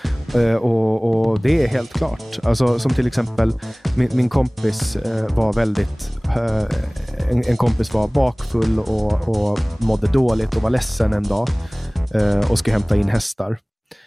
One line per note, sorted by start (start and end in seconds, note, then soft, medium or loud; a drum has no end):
0.05 0.23 D2 medium
0.05 kick loud
0.05 snare loud
0.05 closed hi-hat medium
0.28 0.47 D1 medium
0.28 snare medium
0.28 open hi-hat medium
0.41 closed hi-hat medium
1.13 high tom medium
1.24 mid tom medium
1.36 mid tom medium
1.48 1.66 A1 loud
1.48 kick loud
1.48 closed hi-hat medium
1.48 crash loud
1.48 cabasa medium
1.60 closed hi-hat medium
1.60 cabasa soft
1.71 1.81 A2 medium
1.71 open hi-hat loud
1.71 cabasa medium
1.84 closed hi-hat medium
1.84 cabasa soft
1.95 2.14 A1 medium
1.95 kick loud
1.95 snare loud
1.95 clap loud
1.95 closed hi-hat medium
1.95 cabasa medium
2.07 closed hi-hat medium
2.07 cabasa soft
2.19 2.37 A2 medium
2.19 open hi-hat loud
2.19 cabasa medium
2.31 closed hi-hat medium
2.31 cabasa soft
2.43 2.52 A1 loud
2.43 kick loud
2.43 closed hi-hat medium
2.43 cabasa medium
2.54 closed hi-hat medium
2.54 cabasa soft
2.67 2.76 A2 loud
2.67 open hi-hat loud
2.67 cabasa medium
2.79 2.88 A2 loud
2.79 closed hi-hat medium
2.79 cabasa soft
2.90 3.09 A1 loud
2.90 kick loud
2.90 snare loud
2.90 clap medium
2.90 closed hi-hat medium
2.90 cabasa medium
3.02 closed hi-hat medium
3.02 cabasa soft
3.14 3.24 A2 medium
3.14 open hi-hat medium
3.14 cabasa medium
3.26 3.36 A2 medium
3.26 closed hi-hat medium
3.26 cabasa soft
3.38 3.57 A1 loud
3.38 kick loud
3.38 closed hi-hat medium
3.38 cabasa medium
3.49 closed hi-hat medium
3.49 cabasa soft
3.62 3.71 A2 medium
3.62 open hi-hat loud
3.62 cabasa medium
3.74 closed hi-hat medium
3.74 cabasa medium
3.85 4.04 A1 medium
3.85 kick loud
3.85 snare loud
3.85 clap medium
3.85 closed hi-hat medium
3.85 cabasa soft
3.98 closed hi-hat medium
3.98 cabasa soft
4.10 4.28 A2 medium
4.10 open hi-hat medium
4.10 cabasa medium
4.22 closed hi-hat medium
4.22 cabasa soft
4.34 4.43 A1 loud
4.34 kick loud
4.34 closed hi-hat medium
4.34 cabasa medium
4.45 closed hi-hat medium
4.45 cabasa soft
4.57 4.67 A2 loud
4.57 open hi-hat loud
4.57 cabasa medium
4.69 4.78 A2 medium
4.69 closed hi-hat medium
4.69 cabasa soft
4.81 4.99 A1 loud
4.81 kick loud
4.81 snare loud
4.81 clap medium
4.81 closed hi-hat medium
4.81 cabasa soft
4.93 closed hi-hat medium
4.93 cabasa soft
5.05 5.14 A2 medium
5.05 open hi-hat loud
5.05 cabasa medium
5.17 5.26 A2 medium
5.17 closed hi-hat medium
5.17 cabasa soft
5.29 5.47 D2 loud
5.29 kick loud
5.29 closed hi-hat medium
5.29 cabasa medium
5.41 closed hi-hat medium
5.41 cabasa soft
5.53 5.62 D1 medium
5.53 open hi-hat loud
5.53 cabasa medium
5.65 closed hi-hat medium
5.65 cabasa medium
5.76 5.95 D2 medium
5.76 kick loud
5.76 snare loud
5.76 clap medium
5.76 closed hi-hat medium
5.76 cabasa medium
5.88 closed hi-hat medium
5.88 cabasa soft
6.00 6.18 D1 medium
6.00 open hi-hat loud
6.00 cabasa medium
6.12 closed hi-hat soft
6.12 cabasa soft
6.24 6.33 D2 loud
6.24 kick loud
6.24 closed hi-hat medium
6.24 cabasa medium
6.36 closed hi-hat medium
6.36 cabasa soft
6.47 6.57 D1 loud
6.47 open hi-hat loud
6.47 cabasa medium
6.60 6.69 D1 medium
6.60 closed hi-hat medium
6.60 cabasa soft
6.72 6.90 D2 loud
6.72 kick loud
6.72 snare loud
6.72 clap medium
6.72 closed hi-hat medium
6.72 cabasa medium
6.83 closed hi-hat soft
6.83 cabasa soft
6.95 7.05 D1 medium
6.95 open hi-hat medium
6.95 cabasa medium
7.07 7.17 D1 medium
7.07 closed hi-hat medium
7.07 cabasa soft
7.19 7.38 D2 loud
7.19 kick loud
7.19 closed hi-hat medium
7.19 cabasa medium
7.31 closed hi-hat medium
7.31 cabasa soft
7.43 7.52 D1 medium
7.43 open hi-hat loud
7.43 cabasa medium
7.55 closed hi-hat medium
7.55 cabasa soft
7.67 7.85 D2 medium
7.67 kick loud
7.67 snare loud
7.67 clap medium
7.67 closed hi-hat medium
7.67 cabasa medium
7.79 closed hi-hat soft
7.79 cabasa soft
7.90 8.09 D1 medium
7.90 clap medium
7.90 open hi-hat loud
7.90 cabasa medium
8.02 closed hi-hat medium
8.02 cabasa soft
8.15 8.24 D2 loud
8.15 kick loud
8.15 closed hi-hat medium
8.15 cabasa medium
8.26 closed hi-hat medium
8.26 cabasa soft
8.38 8.48 D1 loud
8.38 open hi-hat loud
8.38 cabasa medium
8.50 8.59 D1 loud
8.50 closed hi-hat medium
8.50 cabasa medium
8.62 8.80 D2 loud
8.62 kick loud
8.62 snare loud
8.62 clap medium
8.62 closed hi-hat medium
8.62 cabasa medium
8.74 closed hi-hat medium
8.74 cabasa soft
8.86 8.95 D1 medium
8.86 open hi-hat medium
8.86 cabasa medium
8.98 9.07 D1 medium
8.98 closed hi-hat medium
8.98 cabasa soft
9.10 9.28 E2 loud
9.10 kick loud
9.10 closed hi-hat medium
9.10 cabasa medium
9.22 closed hi-hat medium
9.22 cabasa soft
9.34 9.43 E1 medium
9.34 open hi-hat loud
9.34 cabasa medium
9.46 closed hi-hat medium
9.46 cabasa soft
9.57 9.76 E2 medium
9.57 kick loud
9.57 snare loud
9.57 clap medium
9.57 closed hi-hat medium
9.57 cabasa medium
9.70 closed hi-hat medium
9.70 cabasa soft
9.81 9.99 E1 medium
9.81 open hi-hat loud
9.81 cabasa medium
9.93 closed hi-hat soft
9.93 cabasa soft
10.05 10.14 E2 loud
10.05 kick loud
10.05 closed hi-hat medium
10.05 cabasa medium
10.17 closed hi-hat medium
10.17 cabasa soft
10.29 10.38 E1 loud
10.29 open hi-hat loud
10.29 cabasa medium
10.41 10.50 E1 loud
10.41 closed hi-hat medium
10.41 cabasa soft
10.53 10.71 E2 loud
10.53 kick loud
10.53 snare loud
10.53 clap medium
10.53 closed hi-hat medium
10.53 cabasa medium
10.64 closed hi-hat medium
10.64 cabasa soft
10.77 10.86 E1 medium
10.77 open hi-hat medium
10.77 cabasa medium
10.88 10.97 E1 medium
10.88 closed hi-hat medium
10.88 cabasa soft
11.00 11.18 E2 loud
11.00 kick loud
11.00 closed hi-hat medium
11.00 cabasa medium
11.12 closed hi-hat medium
11.12 cabasa soft
11.24 11.33 E1 medium
11.24 open hi-hat loud
11.24 cabasa medium
11.36 closed hi-hat medium
11.36 cabasa soft
11.48 11.66 E2 medium
11.48 kick loud
11.48 snare loud
11.48 clap medium
11.48 closed hi-hat medium
11.48 cabasa medium
11.59 closed hi-hat medium
11.59 cabasa soft
11.72 11.90 E1 medium
11.72 open hi-hat loud
11.72 cabasa medium
11.83 closed hi-hat medium
11.83 cabasa soft
11.96 12.05 E2 loud
11.96 kick loud
11.96 closed hi-hat medium
11.96 cabasa medium
12.07 closed hi-hat medium
12.07 cabasa soft
12.19 12.29 E1 loud
12.19 open hi-hat loud
12.19 cabasa medium
12.31 12.40 E1 loud
12.31 closed hi-hat medium
12.31 cabasa medium
12.43 12.61 E2 loud
12.43 kick loud
12.43 snare loud
12.43 clap medium
12.43 closed hi-hat medium
12.43 cabasa medium
12.55 closed hi-hat medium
12.55 cabasa soft
12.67 12.76 E1 medium
12.67 open hi-hat loud
12.67 cabasa medium
12.79 12.88 E1 medium
12.79 closed hi-hat medium
12.79 cabasa soft
12.91 13.09 F2 loud
12.91 kick loud
12.91 closed hi-hat medium
12.91 cabasa medium
13.02 closed hi-hat medium
13.02 cabasa soft
13.15 13.23 F1 medium
13.15 open hi-hat loud
13.15 cabasa medium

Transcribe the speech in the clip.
Uh, och, och, det är helt klart. Alltså, som till exempel min, min kompis uh, var väldigt... Uh, en, en, kompis var bakfull och, och mådde dåligt och var ledsen en dag och ska hämta in hästar.